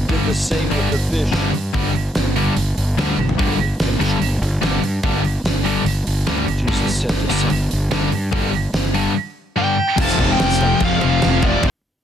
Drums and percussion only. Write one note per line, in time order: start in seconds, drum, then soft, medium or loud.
0.09 kick loud
0.09 open hi-hat medium
0.30 open hi-hat soft
0.51 snare loud
0.51 open hi-hat medium
0.71 open hi-hat medium
0.92 open hi-hat medium
1.13 open hi-hat medium
1.33 snare loud
1.33 open hi-hat medium
1.54 open hi-hat medium
1.74 kick loud
1.74 open hi-hat medium
1.96 open hi-hat soft
2.15 snare loud
2.15 open hi-hat medium
2.36 open hi-hat medium
2.57 open hi-hat medium
2.78 open hi-hat medium
2.99 snare medium
2.99 open hi-hat medium
3.19 high tom medium
3.29 floor tom medium
3.39 kick loud
3.39 open hi-hat medium
3.60 open hi-hat soft
3.80 snare loud
3.80 open hi-hat medium
3.91 snare soft
4.01 open hi-hat medium
4.22 open hi-hat medium
4.43 open hi-hat medium
4.63 snare loud
4.63 open hi-hat medium
4.83 open hi-hat medium
5.03 kick loud
5.03 open hi-hat medium
5.24 open hi-hat soft
5.45 snare loud
5.45 open hi-hat medium
5.66 open hi-hat medium
5.86 open hi-hat medium
6.07 open hi-hat medium
6.27 snare loud
6.27 open hi-hat medium
6.48 open hi-hat medium
6.68 kick loud
6.68 open hi-hat medium
6.89 open hi-hat soft
7.09 snare loud
7.09 open hi-hat medium
7.30 open hi-hat medium
7.50 open hi-hat medium
7.71 open hi-hat medium
7.91 snare loud
7.91 open hi-hat medium
8.12 open hi-hat medium
8.32 kick loud
8.32 open hi-hat medium
8.53 open hi-hat soft
8.74 snare loud
8.74 open hi-hat medium
8.85 snare soft
8.94 open hi-hat medium
9.98 kick loud
9.98 crash loud
9.98 crash medium
10.09 snare soft
10.19 kick medium
10.19 snare soft
10.19 crash medium
10.40 snare loud
10.40 crash medium
10.61 crash medium
10.80 kick medium
10.80 crash medium
11.01 crash medium
11.22 snare loud
11.22 crash medium
11.42 kick medium
11.42 crash medium
11.63 kick loud
11.63 crash medium